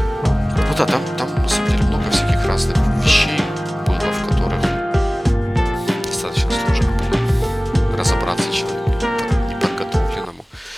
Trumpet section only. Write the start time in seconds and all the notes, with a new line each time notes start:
0.56 C4 G#4
1.50 C4 G#4
3.07 C4 G#4
4.01 C4 G#4
5.56 D4 A4
6.49 D4 A#4
8.05 D4 A#4
9.01 D4 A#4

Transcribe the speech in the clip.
Ну, ну да, там, там на самом деле много всяких разных вещей было, в которых достаточно сложно было разобраться человеку неподготовленному.